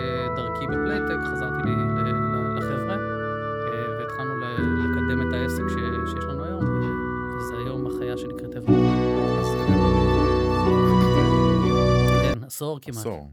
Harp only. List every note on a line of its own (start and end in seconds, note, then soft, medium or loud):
0.00 0.73 A2 medium
0.00 0.73 E3 soft
0.00 0.73 B3 soft
0.00 0.44 E4 soft
0.00 0.19 A4 soft
0.00 0.73 B4 soft
0.00 1.65 E5 soft
0.21 1.16 A4 soft
0.45 2.38 E4 soft
0.69 4.59 D3 medium
0.93 2.85 D4 soft
1.18 2.13 A4 soft
1.41 4.62 F#5 soft
1.66 3.58 E5 soft
2.14 3.10 A4 soft
2.39 4.33 E4 soft
2.63 4.62 A3 soft
2.87 4.62 D4 soft
3.11 4.08 A4 soft
3.60 5.32 E5 soft
4.09 4.62 A4 soft
4.34 4.82 E4 soft
4.59 6.65 E3 soft
4.83 6.65 E4 soft
5.08 6.08 B4 soft
5.33 5.83 E5 soft
5.58 6.65 B5 soft
5.84 6.66 E5 soft
6.09 7.39 B4 soft
6.35 6.65 G4 soft
6.61 8.67 B2 soft
6.88 8.91 B3 soft
7.14 8.16 F#4 soft
7.40 7.90 B4 soft
7.66 11.56 D5 soft
7.91 9.66 B4 soft
8.17 9.41 F#4 soft
8.43 9.16 D4 soft
8.68 12.34 B2 medium
8.92 10.16 B3 soft
9.17 11.14 D4 medium
9.42 9.91 F#4 medium
9.67 11.63 B4 medium
9.92 11.39 F#4 soft
10.17 10.66 B3 soft
10.42 10.90 F#3 medium
10.67 12.11 B3 medium
10.91 12.34 F#3 medium
11.15 12.34 D4 soft
11.40 11.87 F#4 soft
11.64 12.34 B4 medium
11.88 12.34 F#4 medium
12.12 12.34 B3 soft